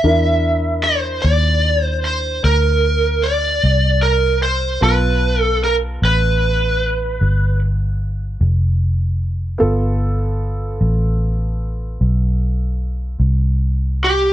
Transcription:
Already playing: lead electric guitar E5
0.04 fingered electric bass E2, upright piano D4 E4 A#4
0.84 lead electric guitar C5
1.22 fingered electric bass D#2, lead electric guitar D5
1.83 lead electric guitar C5
2.05 lead electric guitar C5
2.44 fingered electric bass D2, lead electric guitar A#4
3.23 lead electric guitar D5
3.64 fingered electric bass C2
4.02 lead electric guitar A#4
4.43 lead electric guitar C5
4.81 fingered electric bass B1, upright piano B3 F4 A5, lead electric guitar B4
5.43 lead electric guitar A4
5.64 lead electric guitar A#4
6.02 fingered electric bass A1, lead electric guitar B4
7.21 fingered electric bass G1
8.41 fingered electric bass F1
9.58 fingered electric bass G1, upright piano B3 F4 A4
10.81 fingered electric bass A1
12.01 fingered electric bass B1
13.20 fingered electric bass C2
14.04 lead electric guitar G4

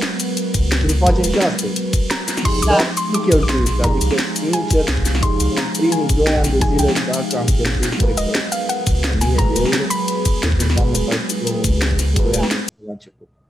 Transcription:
Already playing: ambient pad F#3 B3, fm electric piano G#3 F#4 A#4 B4
0.02 snare, closed hi-hat
0.20 closed hi-hat, ride, cabasa
0.37 closed hi-hat, cabasa
0.54 sub bass C#2, kick, closed hi-hat, ride, cabasa
0.72 snare, closed hi-hat
0.81 kick
0.89 snare, closed hi-hat, ride, cabasa
1.04 sub bass G#1, fm electric piano G#3 F#4 A#4, kick, closed hi-hat
1.09 fm electric piano B4
1.24 sub bass D#1, closed hi-hat, ride, cabasa
1.33 snare
1.41 snare, closed hi-hat, cabasa
1.59 closed hi-hat, ride, cabasa
1.76 closed hi-hat, cabasa
1.93 kick, closed hi-hat, ride, cabasa
2.10 synth pluck A#5, snare, closed hi-hat
2.28 snare, closed hi-hat, ride, cabasa
2.37 snare, cabasa
2.42 sub bass F1, fm electric piano F3 D#4, ambient pad F3 G#3 D#4 F5, synth pluck C6, kick, closed hi-hat, crash
2.46 fm electric piano G4 G#4
2.62 sub bass C2, synth pluck D6, closed hi-hat, ride, cabasa
2.80 snare, closed hi-hat
2.97 synth pluck C6, closed hi-hat, ride, cabasa
3.14 synth pluck D6, closed hi-hat, cabasa
3.32 sub bass A#1, kick, closed hi-hat, ride, cabasa
3.43 synth pluck D6
3.49 synth pluck C6, snare, closed hi-hat
3.58 kick
3.66 snare, closed hi-hat, ride, cabasa
3.81 sub bass F1, fm electric piano F3 D#4 G4, synth pluck A#5, kick, closed hi-hat
3.87 fm electric piano G#4
4.01 sub bass C2, closed hi-hat, ride, cabasa
4.11 snare
4.19 snare, closed hi-hat
4.36 closed hi-hat, ride, cabasa
4.53 synth pluck G#5, closed hi-hat, cabasa
4.71 kick, closed hi-hat, ride, cabasa
4.88 sub bass C2, snare, closed hi-hat
4.97 kick
5.05 snare, closed hi-hat, ride, cabasa
5.15 snare
5.20 sub bass F1, fm electric piano F3 D#4 G4, synth pluck C6, kick, closed hi-hat
5.26 fm electric piano G#4
5.40 sub bass C2, closed hi-hat, ride, cabasa
5.57 synth pluck A#5, snare, closed hi-hat
5.75 closed hi-hat, ride, cabasa
5.92 synth pluck G#5, closed hi-hat, cabasa
6.09 sub bass A#1, kick, closed hi-hat, ride, cabasa
6.27 synth pluck G5, snare, closed hi-hat
6.36 kick
6.44 snare, closed hi-hat, ride, cabasa
6.58 sub bass F1, fm electric piano F3 D#4 G4, synth pluck G#5, kick, closed hi-hat
6.64 fm electric piano G#4
6.79 sub bass C2, synth pluck G5, closed hi-hat, ride, cabasa
6.88 snare
6.96 snare, closed hi-hat, cabasa
7.14 closed hi-hat, ride, cabasa
7.31 closed hi-hat, cabasa
7.48 sub bass G#1, kick, closed hi-hat, ride, cabasa
7.66 snare, closed hi-hat
7.75 kick
7.82 ambient pad F#3 B3 G#4, snare, closed hi-hat, ride, cabasa
7.92 snare
7.97 sub bass G#1, fm electric piano G#3 F#4 A#4, kick, closed hi-hat
8.03 fm electric piano B4
8.17 sub bass D#1, synth pluck D#5, closed hi-hat, ride, cabasa
8.35 snare, closed hi-hat
8.52 synth pluck F5, closed hi-hat, ride, cabasa
8.69 synth pluck F#5, closed hi-hat, cabasa
8.87 sub bass C#2, kick, closed hi-hat, ride, cabasa
9.04 snare, closed hi-hat
9.13 kick
9.21 synth pluck G#5, snare, closed hi-hat, ride, cabasa
9.36 sub bass G#1, fm electric piano G#3 F#4, synth pluck A#5, kick, closed hi-hat
9.40 fm electric piano G#4 B4
9.56 sub bass D#1, closed hi-hat, ride, cabasa
9.65 snare
9.73 snare, closed hi-hat
9.90 synth pluck B5, closed hi-hat, ride, cabasa
10.08 closed hi-hat, cabasa
10.25 kick, closed hi-hat, ride, cabasa
10.43 sub bass D#2, snare, closed hi-hat
10.52 kick
10.60 snare, closed hi-hat, ride, cabasa
10.70 snare
10.75 sub bass G#1, fm electric piano G#3 F#4 G#4, kick, closed hi-hat
10.81 fm electric piano B4
10.95 sub bass D#1, closed hi-hat, ride, cabasa
11.12 snare, closed hi-hat
11.30 closed hi-hat, ride, cabasa
11.47 closed hi-hat, cabasa
11.64 sub bass C#2, kick, closed hi-hat, ride, cabasa
11.82 snare, closed hi-hat
11.91 kick
11.99 snare, closed hi-hat, ride, cabasa
12.13 sub bass G#1, fm electric piano G#3 F#4 G#4, kick, closed hi-hat
12.19 fm electric piano B4
12.34 sub bass D#1, closed hi-hat, ride, cabasa
12.43 snare
12.51 snare, closed hi-hat, cabasa

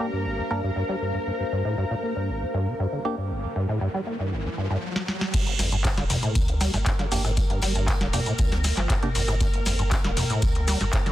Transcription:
Already playing: ambient pad D4 G4 C5 F5, string machine A#4
0.00 acid bass A#3
0.13 acid bass G2
0.25 acid bass G1
0.38 acid bass A#2
0.51 acid bass G2, synth stab A#3 D4 A#4
0.64 acid bass G2
0.76 acid bass G2
0.89 acid bass G3
1.02 acid bass G2
1.14 acid bass G2
1.27 acid bass G2, riser
1.40 acid bass G2
1.52 acid bass G2
1.65 acid bass A2
1.78 acid bass G2
1.91 acid bass A#2
2.03 acid bass A#3
2.16 acid bass G2
2.29 acid bass G1
2.41 acid bass A#2
2.54 acid bass G2
2.67 acid bass C3
2.79 acid bass G2
2.92 acid bass D3
3.05 acid bass A#3, synth stab A#3 D4 G4
3.18 acid bass G2
3.30 acid bass G1
3.43 acid bass A#2
3.56 acid bass G2
3.69 acid bass A2
3.81 acid bass G2
3.94 acid bass G3
4.07 acid bass A#3
4.20 acid bass G2
4.32 acid bass G1
4.45 acid bass A#2
4.57 acid bass G2
4.70 acid bass G2
4.96 snare
5.08 snare
5.21 snare
5.34 acid bass G2, string machine A#4, kick, closed hi-hat, tambourine, crash, maracas
5.47 acid bass G1, closed hi-hat
5.59 sub bass G1, acid bass F2, snare, open hi-hat, ride, tambourine, maracas
5.70 acid bass G2, ambient pad A#4, closed hi-hat, maracas
5.79 ambient pad G5
5.84 acid bass G2, kick, cross-stick, snare, clap, closed hi-hat, tambourine, maracas
5.97 sub bass D1, acid bass D3, snare, closed hi-hat
6.10 acid bass F2, open hi-hat, mid tom, ride, tambourine, maracas
6.23 acid bass A2, closed hi-hat, maracas
6.35 sub bass D2, acid bass F2, kick, closed hi-hat, tambourine, maracas
6.48 acid bass G1, closed hi-hat
6.61 acid bass G3, cross-stick, snare, open hi-hat, ride, tambourine, maracas
6.74 sub bass G1, acid bass G2, snare, closed hi-hat, maracas
6.86 acid bass G2, kick, snare, clap, closed hi-hat, tambourine, maracas
6.99 acid bass D3, snare, closed hi-hat
7.11 sub bass G1, acid bass F2, synth stab A#3 D4 G4, open hi-hat, ride, tambourine, maracas
7.24 acid bass A2, cross-stick, snare, closed hi-hat, maracas
7.37 acid bass G2, kick, closed hi-hat, tambourine, maracas
7.50 acid bass G2, closed hi-hat
7.62 sub bass G1, acid bass G3, snare, open hi-hat, ride, tambourine, maracas
7.75 acid bass G2, closed hi-hat, maracas
7.88 acid bass A2, kick, cross-stick, snare, clap, closed hi-hat, tambourine, maracas
8.01 sub bass D1, acid bass D3, snare, closed hi-hat
8.13 acid bass F2, synth stab A#3 D4 G4, open hi-hat, mid tom, ride, tambourine, maracas
8.26 acid bass A2, closed hi-hat, maracas
8.38 sub bass D2, acid bass G2, kick, closed hi-hat, tambourine, maracas
8.52 acid bass F2, snare, closed hi-hat
8.64 acid bass C3, cross-stick, snare, open hi-hat, ride, tambourine, maracas
8.76 sub bass G1, acid bass F3, snare, clap, closed hi-hat, maracas
8.90 acid bass A2, kick, snare, clap, closed hi-hat, tambourine, maracas
9.03 acid bass F2, synth stab A#3 D4 G4, closed hi-hat, mid tom
9.15 sub bass G1, acid bass F2, open hi-hat, ride, tambourine, maracas
9.28 acid bass A2, cross-stick, snare, closed hi-hat, maracas
9.41 acid bass G2, kick, closed hi-hat, tambourine, maracas
9.54 acid bass G1, closed hi-hat
9.65 sub bass G1, acid bass F2, snare, open hi-hat, ride, tambourine, maracas
9.79 acid bass G2, closed hi-hat, maracas
9.91 acid bass G2, kick, cross-stick, snare, clap, closed hi-hat, tambourine, maracas
10.04 sub bass D1, acid bass D3, snare, closed hi-hat
10.17 acid bass F2, open hi-hat, mid tom, ride, tambourine, maracas
10.30 acid bass A2, closed hi-hat, maracas
10.42 sub bass D2, acid bass F2, kick, closed hi-hat, tambourine, maracas
10.55 acid bass G1, closed hi-hat
10.68 acid bass G3, cross-stick, snare, open hi-hat, ride, tambourine, maracas
10.80 sub bass G1, acid bass G2, snare, closed hi-hat, maracas
10.93 acid bass G2, kick, snare, clap, closed hi-hat, tambourine, maracas
11.06 acid bass D3, snare, closed hi-hat

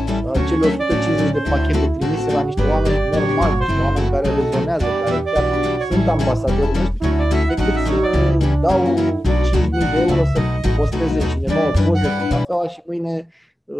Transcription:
Already playing: upright bass A1
0.07 steel-string acoustic guitar E3 G3 C#4 E4 A4, trombone E4
0.34 upright bass D2, steel-string acoustic guitar D3 F#3 A3 C#4 F#4 A4, trombone C#4, accordion C#5
0.63 steel-string acoustic guitar D3 F#3 A3 C#4 F#4 A4, accordion E5
0.80 accordion D5
0.90 upright bass A1, steel-string acoustic guitar D3 F#3 A3 C#4 F#4 A4
1.06 steel-string acoustic guitar A3 C#4 F#4
1.18 steel-string acoustic guitar D3 F#3 A3 C#4 F#4 A4
1.34 accordion C5
1.45 upright bass D2, steel-string acoustic guitar D3 A3 C4 F#4 A4, trombone E4
1.73 steel-string acoustic guitar D3 A3 C4 F#4 A4
2.01 upright bass A1, steel-string acoustic guitar D3 A3 C4 F#4 A4, trombone F#4
2.17 steel-string acoustic guitar C4 F#4 A4
2.29 steel-string acoustic guitar D3 A3 C4 F#4 A4
2.56 upright bass G1, steel-string acoustic guitar D3 F#3 B3 D4 G4, trombone G4, accordion B4
2.85 steel-string acoustic guitar D3 F#3 B3 D4 G4, accordion D5
3.12 upright bass A1, steel-string acoustic guitar D3 F#3 B3 D4 G4, accordion C#5
3.29 steel-string acoustic guitar B3 D4 G4
3.40 upright bass G1, steel-string acoustic guitar D3 F#3 B3 D4 G4, trombone F#4
3.60 accordion C5
3.68 upright bass F#1, steel-string acoustic guitar C3 E3 F#3 A3 C4 E4 F#4 A4, trombone E4
3.96 steel-string acoustic guitar C3 E3 F#3 A3 C4 E4 F#4 A4, trombone F#4
4.24 upright bass B1, steel-string acoustic guitar B2 D#3 F#3 A3 B3 D#4 F#4 A4, trombone A4
4.40 steel-string acoustic guitar A3 D#4 F#4
4.52 steel-string acoustic guitar B2 D#3 F#3 A3 B3 D#4 F#4 A4
4.79 upright bass E2, steel-string acoustic guitar E3 G3 B3 D4 E4 G4 B4, trombone G4, accordion D5
5.07 steel-string acoustic guitar E3 G3 B3 D4 E4 G4 B4, accordion E5
5.26 accordion D5
5.35 upright bass B1, steel-string acoustic guitar E3 G3 B3 D4 E4 G4 B4, trombone F#4
5.53 steel-string acoustic guitar B3 D4 G4
5.64 steel-string acoustic guitar E3 G3 B3 D4 E4 G4 B4
5.80 accordion C#5
5.91 upright bass A1, steel-string acoustic guitar E3 G3 C#4 E4 A4, trombone E4
6.19 steel-string acoustic guitar E3 G3 C#4 E4 A4
6.46 upright bass E1, steel-string acoustic guitar E3 G3 C#4 E4 A4, trombone G4
6.62 steel-string acoustic guitar C#4 E4 A4
6.74 steel-string acoustic guitar E3 G3 C#4 E4 A4
7.01 upright bass D2, steel-string acoustic guitar D3 F#3 A3 C#4 F#4 A4, trombone E4, accordion C#5
7.19 accordion D5
7.31 steel-string acoustic guitar D3 F#3 A3 C#4 F#4 A4, accordion E5
7.49 accordion F#5
7.57 upright bass A1, steel-string acoustic guitar D3 F#3 A3 C#4 F#4 A4, trombone D#4, accordion F#5
7.74 steel-string acoustic guitar A3 C#4 F#4, accordion E5
7.85 steel-string acoustic guitar D3 F#3 A3 C#4 F#4 A4, accordion C#5
8.03 accordion D5
8.13 upright bass C#2, steel-string acoustic guitar C#3 E3 G3 B3 C#4 E4 G4 B4, trombone E4
8.41 steel-string acoustic guitar C#3 E3 G3 B3 C#4 E4 G4 B4, trombone D4
8.69 upright bass F#2, steel-string acoustic guitar C#3 E3 F#3 A#3 C#4 E4 F#4 A#4, trombone C#4
8.86 steel-string acoustic guitar A#3 C#4 F#4
8.97 steel-string acoustic guitar C#3 E3 F#3 A#3 C#4 E4 F#4 A#4, trombone E4
9.24 upright bass B1, steel-string acoustic guitar B2 F#3 A3 D4 F#4 B4
9.29 accordion D5
9.53 upright bass D2, steel-string acoustic guitar B2 F#3 A3 D4 F#4 B4
9.73 accordion F#5
9.80 upright bass A1, steel-string acoustic guitar B2 F#3 A3 D4 F#4 B4
9.96 steel-string acoustic guitar A3 D4 F#4
10.08 upright bass C#2, steel-string acoustic guitar B2 F#3 A3 D4 F#4 B4, accordion E5
10.35 upright bass B1, steel-string acoustic guitar B2 F#3 A3 D#4 F#4 B4, accordion D#5
10.64 upright bass A1, steel-string acoustic guitar B2 F#3 A3 D#4 F#4 B4
10.92 upright bass B1, steel-string acoustic guitar B2 F#3 A3 D#4 F#4 B4
11.08 steel-string acoustic guitar A3 D#4 F#4
11.20 upright bass D#2, steel-string acoustic guitar B2 F#3 A3 D#4 F#4 B4
11.47 upright bass E2, steel-string acoustic guitar E3 G3 D4 E4 B4, accordion D5
11.74 upright bass F#2, steel-string acoustic guitar E3 G3 D4 E4 B4
11.95 accordion F#5
12.02 upright bass G2, steel-string acoustic guitar E3 G3 D4 E4 B4
12.20 steel-string acoustic guitar D4 E4 B4
12.30 upright bass B2, steel-string acoustic guitar E3 G3 D4 E4 B4

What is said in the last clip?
uh cele 150 de pachete trimise la niște oameni normali, niște oameni care rezonează, care chiar sunt ambasadorii noștri, decât să dau 5.000 de euro să posteze cineva o poză cu cafeaua și mâine Uh,